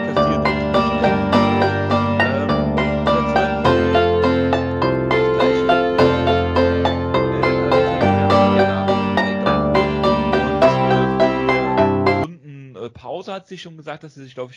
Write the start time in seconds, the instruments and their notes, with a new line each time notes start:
Already playing: grand piano G1 G2 G3 A#3 D4 A#4 D5 G5, twelve-string acoustic guitar G3 A#3 D4 A#4, five-string banjo D5 G5 A#5
0.16 picked electric bass D2, five-string banjo D5
0.45 twelve-string acoustic guitar G3 A#3 D4 A#4, five-string banjo C6
0.73 twelve-string acoustic guitar G3 A#3 D4 A#4, five-string banjo D5
1.02 grand piano G1 G2 G3 A#3 D4 A#4 D5, twelve-string acoustic guitar G3 A#3 D4 A#4, five-string banjo G5
1.32 picked electric bass G1, twelve-string acoustic guitar G2 D3 G3 A#3 D4 A#4, five-string banjo D5
1.60 twelve-string acoustic guitar G3 A#3 D4 A#4, five-string banjo G5
1.90 twelve-string acoustic guitar G3 A#3 D4 A#4, five-string banjo D5
2.20 five-string banjo A#5
2.49 picked electric bass D2, five-string banjo D5
2.77 twelve-string acoustic guitar G3 A#3 D4 A#4, five-string banjo C6
3.06 twelve-string acoustic guitar G3 A#3 D4 A#4, five-string banjo D5
3.35 twelve-string acoustic guitar G3 A#3 D4 A#4, five-string banjo G5
3.64 grand piano F1 F2 F3 A3 C4 A4 C5, picked electric bass F1, twelve-string acoustic guitar F3 C4 F4 A4, five-string banjo C5
3.93 twelve-string acoustic guitar C4 F4 A4, five-string banjo F5
4.22 twelve-string acoustic guitar F3 C4 F4 A4, five-string banjo C5
4.53 five-string banjo A5
4.82 picked electric bass C2, five-string banjo C5
5.11 twelve-string acoustic guitar C4 F4 A4, five-string banjo C6
5.39 twelve-string acoustic guitar F3 C4 F4 A4, five-string banjo C5
5.69 twelve-string acoustic guitar C4 F4 A4, five-string banjo F5
5.98 picked electric bass F1, grand piano F1 F2 F3 A3 C4 A4 D5, twelve-string acoustic guitar F3 C4 F4 A4, five-string banjo C5
6.27 twelve-string acoustic guitar C4 F4 A4, five-string banjo F5
6.55 twelve-string acoustic guitar F3 C4 F4 A4, five-string banjo C5
6.85 five-string banjo A5
7.14 picked electric bass C2, five-string banjo C5
7.42 twelve-string acoustic guitar C4 F4 A4, five-string banjo C6
7.71 twelve-string acoustic guitar F3 C4 F4 A4, five-string banjo C5, grand piano G5
7.87 grand piano F5
8.01 picked electric bass G1, grand piano G1 G2 G3 A#3 D4 A#4 D5, twelve-string acoustic guitar G3 A#3 D4 G4, five-string banjo G5
8.30 twelve-string acoustic guitar G2 D3 G3 A#3 D4 G4, five-string banjo D5
8.59 twelve-string acoustic guitar G3 A#3 D4 G4, five-string banjo G5
8.88 twelve-string acoustic guitar G3 A#3 D4 G4, five-string banjo D5
9.17 five-string banjo A#5
9.46 picked electric bass D2, five-string banjo D5
9.74 twelve-string acoustic guitar G3 A#3 D4 G4, five-string banjo C6
10.03 twelve-string acoustic guitar G3 A#3 D4 G4, five-string banjo D5
10.32 twelve-string acoustic guitar G3 A#3 D4 G4, five-string banjo G5
10.61 grand piano C2 C3 G3 C4 E4 C5 E5, picked electric bass C2, twelve-string acoustic guitar C3 G3 C4 E4 G4, five-string banjo E5
10.90 twelve-string acoustic guitar C4 E4 G4, five-string banjo G5
11.19 twelve-string acoustic guitar G3 C4 E4 G4, five-string banjo E5
11.49 grand piano G5, five-string banjo C6
11.64 grand piano A5
11.77 picked electric bass G2, five-string banjo E5, grand piano G5
12.06 twelve-string acoustic guitar C4 E4 G4, grand piano F5, five-string banjo C6